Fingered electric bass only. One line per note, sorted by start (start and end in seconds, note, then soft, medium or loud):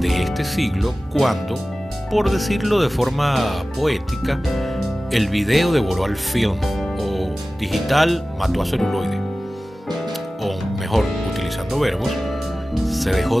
0.08 1.13 D2 loud
1.17 1.86 F#2 medium
1.90 2.23 G#1 medium
2.27 3.35 A1 loud
3.35 4.04 C#2 medium
4.08 4.41 B1 medium
4.45 5.49 C2 loud
5.53 6.22 C2 loud
6.27 6.59 C#2 medium
6.63 7.67 D2 loud
7.72 8.40 D2 loud
8.43 8.76 F#1 medium
10.96 12.01 A1 medium
12.06 12.74 C#2 medium
12.78 13.11 C#2 medium
13.13 13.32 D2 loud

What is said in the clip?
de este siglo cuando, por decirlo de forma poética, el video devoró al film o digital mató a celuloide. O mejor, utilizando verbos, se dejó